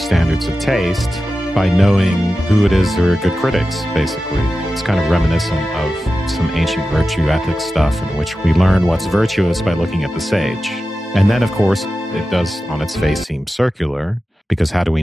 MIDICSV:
0, 0, Header, 1, 9, 480
1, 0, Start_track
1, 0, Tempo, 565504
1, 831, Time_signature, 6, 3, 24, 8
1, 4665, Tempo, 579151
1, 8025, Tempo, 568182
1, 11141, End_track
2, 0, Start_track
2, 0, Title_t, "Violin section"
2, 0, Program_c, 0, 48
2, 0, Note_on_c, 0, 77, 39
2, 101, Note_off_c, 0, 77, 0
2, 102, Note_on_c, 0, 74, 42
2, 347, Note_off_c, 0, 74, 0
2, 349, Note_on_c, 0, 77, 36
2, 573, Note_off_c, 0, 77, 0
2, 584, Note_on_c, 0, 74, 38
2, 821, Note_on_c, 0, 77, 40
2, 828, Note_off_c, 0, 74, 0
2, 1058, Note_on_c, 0, 74, 40
2, 1066, Note_off_c, 0, 77, 0
2, 1295, Note_on_c, 0, 77, 46
2, 1304, Note_off_c, 0, 74, 0
2, 1525, Note_off_c, 0, 77, 0
2, 1544, Note_on_c, 0, 74, 50
2, 1781, Note_on_c, 0, 77, 44
2, 1787, Note_off_c, 0, 74, 0
2, 2022, Note_on_c, 0, 74, 41
2, 2025, Note_off_c, 0, 77, 0
2, 2258, Note_on_c, 0, 81, 45
2, 2264, Note_off_c, 0, 74, 0
2, 2484, Note_off_c, 0, 81, 0
2, 2500, Note_on_c, 0, 76, 46
2, 2735, Note_on_c, 0, 81, 51
2, 2742, Note_off_c, 0, 76, 0
2, 2977, Note_on_c, 0, 76, 51
2, 2980, Note_off_c, 0, 81, 0
2, 3216, Note_on_c, 0, 81, 44
2, 3221, Note_off_c, 0, 76, 0
2, 3443, Note_off_c, 0, 81, 0
2, 3459, Note_on_c, 0, 76, 48
2, 3695, Note_on_c, 0, 81, 51
2, 3700, Note_off_c, 0, 76, 0
2, 3928, Note_on_c, 0, 76, 50
2, 3939, Note_off_c, 0, 81, 0
2, 4173, Note_on_c, 0, 81, 48
2, 4175, Note_off_c, 0, 76, 0
2, 4401, Note_off_c, 0, 81, 0
2, 4416, Note_on_c, 0, 76, 50
2, 4650, Note_on_c, 0, 81, 46
2, 4660, Note_off_c, 0, 76, 0
2, 4892, Note_on_c, 0, 76, 48
2, 4893, Note_off_c, 0, 81, 0
2, 5133, Note_off_c, 0, 76, 0
2, 5135, Note_on_c, 0, 81, 43
2, 5356, Note_off_c, 0, 81, 0
2, 5365, Note_on_c, 0, 76, 41
2, 5606, Note_off_c, 0, 76, 0
2, 5607, Note_on_c, 0, 81, 43
2, 5842, Note_on_c, 0, 76, 43
2, 5847, Note_off_c, 0, 81, 0
2, 6080, Note_on_c, 0, 81, 41
2, 6084, Note_off_c, 0, 76, 0
2, 6308, Note_off_c, 0, 81, 0
2, 6327, Note_on_c, 0, 76, 40
2, 6567, Note_on_c, 0, 81, 34
2, 6570, Note_off_c, 0, 76, 0
2, 6808, Note_on_c, 0, 76, 34
2, 6812, Note_off_c, 0, 81, 0
2, 7047, Note_on_c, 0, 81, 38
2, 7054, Note_off_c, 0, 76, 0
2, 7277, Note_off_c, 0, 81, 0
2, 7298, Note_on_c, 0, 76, 37
2, 7535, Note_on_c, 0, 81, 33
2, 7540, Note_off_c, 0, 76, 0
2, 7775, Note_on_c, 0, 76, 30
2, 7780, Note_off_c, 0, 81, 0
2, 8016, Note_on_c, 0, 81, 36
2, 8019, Note_off_c, 0, 76, 0
2, 10865, Note_off_c, 0, 81, 0
2, 10899, Note_on_c, 0, 79, 46
2, 11141, Note_off_c, 0, 79, 0
2, 11141, End_track
3, 0, Start_track
3, 0, Title_t, "Violin section"
3, 0, Program_c, 1, 48
3, 0, Note_on_c, 1, 70, 39
3, 107, Note_off_c, 1, 70, 0
3, 112, Note_on_c, 1, 74, 44
3, 351, Note_off_c, 1, 74, 0
3, 353, Note_on_c, 1, 70, 39
3, 576, Note_off_c, 1, 70, 0
3, 596, Note_on_c, 1, 74, 42
3, 834, Note_off_c, 1, 74, 0
3, 849, Note_on_c, 1, 70, 50
3, 1080, Note_off_c, 1, 70, 0
3, 1085, Note_on_c, 1, 74, 42
3, 1317, Note_off_c, 1, 74, 0
3, 1326, Note_on_c, 1, 70, 42
3, 1541, Note_off_c, 1, 70, 0
3, 1562, Note_on_c, 1, 74, 51
3, 1796, Note_off_c, 1, 74, 0
3, 1799, Note_on_c, 1, 70, 44
3, 2034, Note_off_c, 1, 70, 0
3, 2035, Note_on_c, 1, 74, 47
3, 2271, Note_off_c, 1, 74, 0
3, 2274, Note_on_c, 1, 72, 56
3, 2493, Note_off_c, 1, 72, 0
3, 2509, Note_on_c, 1, 69, 47
3, 2747, Note_off_c, 1, 69, 0
3, 2758, Note_on_c, 1, 72, 50
3, 2986, Note_on_c, 1, 69, 55
3, 2991, Note_off_c, 1, 72, 0
3, 3225, Note_off_c, 1, 69, 0
3, 3232, Note_on_c, 1, 72, 47
3, 3451, Note_off_c, 1, 72, 0
3, 3472, Note_on_c, 1, 69, 53
3, 3707, Note_off_c, 1, 69, 0
3, 3713, Note_on_c, 1, 72, 59
3, 3947, Note_on_c, 1, 69, 52
3, 3948, Note_off_c, 1, 72, 0
3, 4185, Note_off_c, 1, 69, 0
3, 4190, Note_on_c, 1, 72, 53
3, 4410, Note_off_c, 1, 72, 0
3, 4428, Note_on_c, 1, 69, 60
3, 4664, Note_on_c, 1, 72, 52
3, 4666, Note_off_c, 1, 69, 0
3, 4900, Note_off_c, 1, 72, 0
3, 4907, Note_on_c, 1, 69, 50
3, 5141, Note_off_c, 1, 69, 0
3, 5150, Note_on_c, 1, 72, 53
3, 5364, Note_off_c, 1, 72, 0
3, 5376, Note_on_c, 1, 69, 46
3, 5608, Note_on_c, 1, 72, 47
3, 5611, Note_off_c, 1, 69, 0
3, 5847, Note_off_c, 1, 72, 0
3, 5849, Note_on_c, 1, 69, 48
3, 6081, Note_on_c, 1, 72, 38
3, 6088, Note_off_c, 1, 69, 0
3, 6308, Note_off_c, 1, 72, 0
3, 6326, Note_on_c, 1, 69, 38
3, 6568, Note_on_c, 1, 72, 41
3, 6569, Note_off_c, 1, 69, 0
3, 6812, Note_off_c, 1, 72, 0
3, 6815, Note_on_c, 1, 69, 37
3, 7057, Note_off_c, 1, 69, 0
3, 7057, Note_on_c, 1, 72, 34
3, 7282, Note_off_c, 1, 72, 0
3, 7298, Note_on_c, 1, 69, 39
3, 7536, Note_on_c, 1, 72, 34
3, 7540, Note_off_c, 1, 69, 0
3, 7781, Note_off_c, 1, 72, 0
3, 7789, Note_on_c, 1, 69, 36
3, 8018, Note_on_c, 1, 72, 39
3, 8027, Note_off_c, 1, 69, 0
3, 10866, Note_off_c, 1, 72, 0
3, 10910, Note_on_c, 1, 72, 60
3, 11141, Note_off_c, 1, 72, 0
3, 11141, End_track
4, 0, Start_track
4, 0, Title_t, "French horn section"
4, 0, Program_c, 2, 60
4, 581, Note_on_c, 2, 65, 52
4, 581, Note_on_c, 2, 74, 53
4, 668, Note_off_c, 2, 65, 0
4, 668, Note_off_c, 2, 74, 0
4, 1314, Note_on_c, 2, 74, 46
4, 1316, Note_on_c, 2, 65, 48
4, 1396, Note_off_c, 2, 74, 0
4, 1398, Note_off_c, 2, 65, 0
4, 2021, Note_on_c, 2, 74, 53
4, 2026, Note_on_c, 2, 65, 54
4, 2107, Note_off_c, 2, 74, 0
4, 2110, Note_off_c, 2, 65, 0
4, 2746, Note_on_c, 2, 72, 56
4, 2750, Note_on_c, 2, 69, 58
4, 2829, Note_off_c, 2, 72, 0
4, 2832, Note_off_c, 2, 69, 0
4, 3458, Note_on_c, 2, 69, 57
4, 3458, Note_on_c, 2, 72, 56
4, 3543, Note_off_c, 2, 72, 0
4, 3544, Note_off_c, 2, 69, 0
4, 4174, Note_on_c, 2, 72, 58
4, 4180, Note_on_c, 2, 69, 52
4, 4261, Note_off_c, 2, 72, 0
4, 4264, Note_off_c, 2, 69, 0
4, 4887, Note_on_c, 2, 69, 56
4, 4887, Note_on_c, 2, 72, 59
4, 4974, Note_off_c, 2, 69, 0
4, 4974, Note_off_c, 2, 72, 0
4, 5612, Note_on_c, 2, 69, 54
4, 5616, Note_on_c, 2, 72, 52
4, 5695, Note_off_c, 2, 69, 0
4, 5697, Note_off_c, 2, 72, 0
4, 6331, Note_on_c, 2, 69, 48
4, 6338, Note_on_c, 2, 72, 46
4, 6415, Note_off_c, 2, 69, 0
4, 6419, Note_off_c, 2, 72, 0
4, 7052, Note_on_c, 2, 69, 39
4, 7059, Note_on_c, 2, 72, 41
4, 7138, Note_off_c, 2, 69, 0
4, 7143, Note_off_c, 2, 72, 0
4, 7299, Note_on_c, 2, 72, 43
4, 7524, Note_off_c, 2, 72, 0
4, 7552, Note_on_c, 2, 70, 40
4, 7789, Note_off_c, 2, 70, 0
4, 7800, Note_on_c, 2, 72, 41
4, 8027, Note_off_c, 2, 72, 0
4, 8041, Note_on_c, 2, 64, 34
4, 8044, Note_on_c, 2, 60, 35
4, 10878, Note_off_c, 2, 64, 0
4, 10879, Note_off_c, 2, 60, 0
4, 10903, Note_on_c, 2, 60, 51
4, 10903, Note_on_c, 2, 65, 51
4, 11141, Note_off_c, 2, 60, 0
4, 11141, Note_off_c, 2, 65, 0
4, 11141, End_track
5, 0, Start_track
5, 0, Title_t, "Viola section"
5, 0, Program_c, 3, 48
5, 0, Note_on_c, 3, 62, 39
5, 110, Note_off_c, 3, 62, 0
5, 113, Note_on_c, 3, 65, 39
5, 350, Note_on_c, 3, 62, 39
5, 352, Note_off_c, 3, 65, 0
5, 574, Note_off_c, 3, 62, 0
5, 594, Note_on_c, 3, 65, 41
5, 833, Note_off_c, 3, 65, 0
5, 834, Note_on_c, 3, 62, 48
5, 1072, Note_off_c, 3, 62, 0
5, 1073, Note_on_c, 3, 65, 49
5, 1311, Note_off_c, 3, 65, 0
5, 1312, Note_on_c, 3, 62, 43
5, 1534, Note_off_c, 3, 62, 0
5, 1553, Note_on_c, 3, 65, 43
5, 1791, Note_off_c, 3, 65, 0
5, 1798, Note_on_c, 3, 62, 44
5, 2033, Note_off_c, 3, 62, 0
5, 2041, Note_on_c, 3, 65, 45
5, 2274, Note_off_c, 3, 65, 0
5, 2281, Note_on_c, 3, 64, 52
5, 2496, Note_off_c, 3, 64, 0
5, 2515, Note_on_c, 3, 69, 55
5, 2750, Note_off_c, 3, 69, 0
5, 2762, Note_on_c, 3, 64, 48
5, 2993, Note_off_c, 3, 64, 0
5, 2994, Note_on_c, 3, 69, 49
5, 3229, Note_off_c, 3, 69, 0
5, 3235, Note_on_c, 3, 64, 48
5, 3452, Note_off_c, 3, 64, 0
5, 3477, Note_on_c, 3, 69, 49
5, 3708, Note_on_c, 3, 64, 57
5, 3710, Note_off_c, 3, 69, 0
5, 3945, Note_off_c, 3, 64, 0
5, 3949, Note_on_c, 3, 69, 56
5, 4186, Note_off_c, 3, 69, 0
5, 4193, Note_on_c, 3, 64, 47
5, 4411, Note_off_c, 3, 64, 0
5, 4436, Note_on_c, 3, 69, 49
5, 4670, Note_off_c, 3, 69, 0
5, 4671, Note_on_c, 3, 64, 49
5, 4904, Note_off_c, 3, 64, 0
5, 4904, Note_on_c, 3, 69, 48
5, 5134, Note_on_c, 3, 64, 49
5, 5139, Note_off_c, 3, 69, 0
5, 5356, Note_off_c, 3, 64, 0
5, 5372, Note_on_c, 3, 69, 49
5, 5610, Note_off_c, 3, 69, 0
5, 5612, Note_on_c, 3, 64, 44
5, 5841, Note_on_c, 3, 69, 41
5, 5849, Note_off_c, 3, 64, 0
5, 6082, Note_on_c, 3, 64, 42
5, 6084, Note_off_c, 3, 69, 0
5, 6308, Note_off_c, 3, 64, 0
5, 6321, Note_on_c, 3, 69, 38
5, 6567, Note_off_c, 3, 69, 0
5, 6569, Note_on_c, 3, 64, 39
5, 6809, Note_on_c, 3, 69, 41
5, 6813, Note_off_c, 3, 64, 0
5, 7049, Note_on_c, 3, 64, 35
5, 7054, Note_off_c, 3, 69, 0
5, 7278, Note_off_c, 3, 64, 0
5, 7298, Note_on_c, 3, 69, 32
5, 7540, Note_off_c, 3, 69, 0
5, 7541, Note_on_c, 3, 64, 34
5, 7775, Note_on_c, 3, 69, 33
5, 7783, Note_off_c, 3, 64, 0
5, 8020, Note_off_c, 3, 69, 0
5, 8025, Note_on_c, 3, 57, 42
5, 8250, Note_off_c, 3, 57, 0
5, 8260, Note_on_c, 3, 60, 27
5, 8328, Note_off_c, 3, 60, 0
5, 8505, Note_on_c, 3, 64, 28
5, 8573, Note_off_c, 3, 64, 0
5, 8739, Note_on_c, 3, 57, 38
5, 8966, Note_off_c, 3, 57, 0
5, 8983, Note_on_c, 3, 60, 32
5, 9050, Note_off_c, 3, 60, 0
5, 9460, Note_on_c, 3, 57, 46
5, 9686, Note_off_c, 3, 57, 0
5, 9706, Note_on_c, 3, 60, 37
5, 9774, Note_off_c, 3, 60, 0
5, 9943, Note_on_c, 3, 64, 40
5, 10010, Note_off_c, 3, 64, 0
5, 10188, Note_on_c, 3, 57, 46
5, 10408, Note_off_c, 3, 57, 0
5, 10415, Note_on_c, 3, 60, 39
5, 10482, Note_off_c, 3, 60, 0
5, 10896, Note_on_c, 3, 57, 56
5, 11123, Note_off_c, 3, 57, 0
5, 11141, End_track
6, 0, Start_track
6, 0, Title_t, "Cello section"
6, 0, Program_c, 4, 48
6, 0, Note_on_c, 4, 62, 60
6, 96, Note_off_c, 4, 62, 0
6, 106, Note_on_c, 4, 62, 55
6, 581, Note_off_c, 4, 62, 0
6, 593, Note_on_c, 4, 64, 56
6, 832, Note_off_c, 4, 64, 0
6, 836, Note_on_c, 4, 62, 60
6, 1538, Note_off_c, 4, 62, 0
6, 1555, Note_on_c, 4, 58, 59
6, 2269, Note_on_c, 4, 57, 73
6, 2271, Note_off_c, 4, 58, 0
6, 2736, Note_off_c, 4, 57, 0
6, 2749, Note_on_c, 4, 60, 68
6, 2975, Note_off_c, 4, 60, 0
6, 2985, Note_on_c, 4, 60, 72
6, 3454, Note_off_c, 4, 60, 0
6, 3469, Note_on_c, 4, 62, 70
6, 3704, Note_on_c, 4, 60, 82
6, 3706, Note_off_c, 4, 62, 0
6, 4183, Note_off_c, 4, 60, 0
6, 4184, Note_on_c, 4, 64, 79
6, 4419, Note_off_c, 4, 64, 0
6, 4428, Note_on_c, 4, 64, 78
6, 4893, Note_off_c, 4, 64, 0
6, 4902, Note_on_c, 4, 67, 70
6, 5136, Note_on_c, 4, 60, 72
6, 5138, Note_off_c, 4, 67, 0
6, 5601, Note_off_c, 4, 60, 0
6, 5603, Note_on_c, 4, 64, 70
6, 5833, Note_off_c, 4, 64, 0
6, 5843, Note_on_c, 4, 64, 62
6, 6553, Note_off_c, 4, 64, 0
6, 6569, Note_on_c, 4, 57, 53
6, 7298, Note_off_c, 4, 57, 0
6, 8026, Note_on_c, 4, 45, 39
6, 8094, Note_off_c, 4, 45, 0
6, 8272, Note_on_c, 4, 45, 29
6, 8340, Note_off_c, 4, 45, 0
6, 8510, Note_on_c, 4, 45, 32
6, 8578, Note_off_c, 4, 45, 0
6, 8752, Note_on_c, 4, 45, 40
6, 8820, Note_off_c, 4, 45, 0
6, 8988, Note_on_c, 4, 45, 30
6, 9056, Note_off_c, 4, 45, 0
6, 9468, Note_on_c, 4, 45, 42
6, 9536, Note_off_c, 4, 45, 0
6, 9715, Note_on_c, 4, 45, 39
6, 9782, Note_off_c, 4, 45, 0
6, 9947, Note_on_c, 4, 45, 36
6, 10014, Note_off_c, 4, 45, 0
6, 10187, Note_on_c, 4, 45, 53
6, 10255, Note_off_c, 4, 45, 0
6, 10424, Note_on_c, 4, 45, 44
6, 10492, Note_off_c, 4, 45, 0
6, 10904, Note_on_c, 4, 45, 58
6, 10971, Note_off_c, 4, 45, 0
6, 11141, End_track
7, 0, Start_track
7, 0, Title_t, "Trombone section"
7, 0, Program_c, 5, 61
7, 8018, Note_on_c, 5, 57, 36
7, 8019, Note_on_c, 5, 45, 38
7, 10866, Note_off_c, 5, 57, 0
7, 10867, Note_off_c, 5, 45, 0
7, 10895, Note_on_c, 5, 45, 51
7, 10895, Note_on_c, 5, 55, 52
7, 11141, Note_off_c, 5, 45, 0
7, 11141, Note_off_c, 5, 55, 0
7, 11141, End_track
8, 0, Start_track
8, 0, Title_t, "Double bass section"
8, 0, Program_c, 6, 48
8, 111, Note_on_c, 6, 34, 53
8, 728, Note_off_c, 6, 34, 0
8, 835, Note_on_c, 6, 34, 50
8, 1446, Note_off_c, 6, 34, 0
8, 1552, Note_on_c, 6, 34, 57
8, 2163, Note_off_c, 6, 34, 0
8, 2266, Note_on_c, 6, 33, 61
8, 2878, Note_off_c, 6, 33, 0
8, 2987, Note_on_c, 6, 33, 64
8, 3598, Note_off_c, 6, 33, 0
8, 3702, Note_on_c, 6, 33, 61
8, 4316, Note_off_c, 6, 33, 0
8, 4420, Note_on_c, 6, 33, 65
8, 5032, Note_off_c, 6, 33, 0
8, 5137, Note_on_c, 6, 33, 67
8, 5744, Note_off_c, 6, 33, 0
8, 5843, Note_on_c, 6, 33, 57
8, 6462, Note_off_c, 6, 33, 0
8, 6567, Note_on_c, 6, 33, 47
8, 7191, Note_off_c, 6, 33, 0
8, 7295, Note_on_c, 6, 33, 50
8, 7917, Note_off_c, 6, 33, 0
8, 8024, Note_on_c, 6, 33, 36
8, 8250, Note_off_c, 6, 33, 0
8, 9468, Note_on_c, 6, 33, 42
8, 9690, Note_off_c, 6, 33, 0
8, 10905, Note_on_c, 6, 33, 53
8, 11128, Note_off_c, 6, 33, 0
8, 11141, End_track
9, 0, Start_track
9, 0, Title_t, "Taiko and cinematic ensemble drums"
9, 832, Note_on_c, 9, 41, 77
9, 917, Note_off_c, 9, 41, 0
9, 1548, Note_on_c, 9, 45, 63
9, 1633, Note_off_c, 9, 45, 0
9, 1788, Note_on_c, 9, 48, 72
9, 1873, Note_off_c, 9, 48, 0
9, 2028, Note_on_c, 9, 43, 79
9, 2113, Note_off_c, 9, 43, 0
9, 2267, Note_on_c, 9, 41, 79
9, 2352, Note_off_c, 9, 41, 0
9, 2984, Note_on_c, 9, 41, 74
9, 3069, Note_off_c, 9, 41, 0
9, 3703, Note_on_c, 9, 41, 78
9, 3788, Note_off_c, 9, 41, 0
9, 4422, Note_on_c, 9, 41, 67
9, 4507, Note_off_c, 9, 41, 0
9, 5134, Note_on_c, 9, 41, 85
9, 5217, Note_off_c, 9, 41, 0
9, 5845, Note_on_c, 9, 41, 62
9, 5928, Note_off_c, 9, 41, 0
9, 6566, Note_on_c, 9, 41, 75
9, 6649, Note_off_c, 9, 41, 0
9, 7295, Note_on_c, 9, 41, 58
9, 7378, Note_off_c, 9, 41, 0
9, 8022, Note_on_c, 9, 41, 34
9, 8107, Note_off_c, 9, 41, 0
9, 10905, Note_on_c, 9, 41, 48
9, 10990, Note_off_c, 9, 41, 0
9, 11141, End_track
0, 0, End_of_file